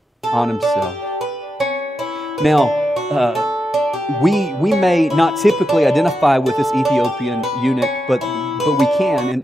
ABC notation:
X:1
M:4/4
L:1/8
Q:1/4=154
K:D
V:1 name="Cuban tres"
z A2 D G2 B2 | C2 E2 B D2 F- | F A2 D G2 B2 | C2 E2 B D2 F |
z A2 D G2 B2 | C2 E2 B D2 F |]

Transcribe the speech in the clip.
on himself. Now, uh, we, we may not typically identify with this Ethiopian eunuch, but, but we can in,